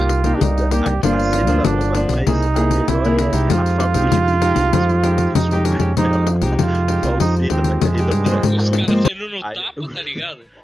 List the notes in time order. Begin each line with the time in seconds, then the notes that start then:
Already playing: C2 C3 A#3 D#4 F4 G4
0.09 pandeiro
0.24 A#3 D#4 G4, pandeiro
0.35 D4
0.41 C2 G2 D#4, pandeiro
0.58 pandeiro
0.71 A#3 D#4 G4, pandeiro
0.86 C2, pandeiro
1.03 G1 G2 F3 A#3 D4 F4, pandeiro
1.19 pandeiro
1.33 pandeiro
1.47 D2 F3 A#3 D4, pandeiro
1.65 G1 D3 D4, pandeiro
1.81 pandeiro
1.95 F3 A#3 D4, pandeiro
2.09 B1, pandeiro
2.27 C2 C3 A#3 D#4 E4 G#4, pandeiro
2.42 pandeiro
2.56 A#3 E4 G#4, pandeiro
2.71 pandeiro
2.88 C2 C3 E4, pandeiro
3.05 A#3 E4 G#4, pandeiro
3.18 E4, pandeiro
3.33 C2 G#3 D#4 G4, pandeiro
3.50 F2 F3 F4, pandeiro
3.66 pandeiro
3.80 pandeiro
3.94 C2 G#3 D#4 G4, pandeiro
4.12 F2 C3, pandeiro
4.28 pandeiro
4.42 G#3 D#4 G4, pandeiro
4.56 C2, pandeiro
4.73 F2 F3, pandeiro
4.89 pandeiro
5.03 G#3 D#4 G4, pandeiro
5.18 pandeiro
5.35 F2 C3 D#4, pandeiro
5.51 G#3 D#4 G4, pandeiro
5.65 C#4, pandeiro
5.79 F2 G#3 D#4 G4, pandeiro
5.97 F2 F3 G#3 D#4 G4, pandeiro
6.13 pandeiro
6.27 pandeiro
6.41 C2 G#3 D#4 G4, pandeiro
6.59 F2 C3 F4, pandeiro
6.75 pandeiro
6.88 G#3 D#4 G4, pandeiro
7.03 C2, pandeiro
7.20 F2 F3 D#4, pandeiro
7.36 pandeiro
7.50 D#2 G#3 C4 D#4 G4, pandeiro
7.64 pandeiro
7.81 F2 C3 G#3, pandeiro
7.98 G#3 D#4 G4, pandeiro
8.11 G2, pandeiro
8.26 F3 A#3 C4, pandeiro
8.43 G#2, pandeiro
8.59 pandeiro
8.73 pandeiro
8.88 F3 G#3 A#3 C4, pandeiro
9.05 pandeiro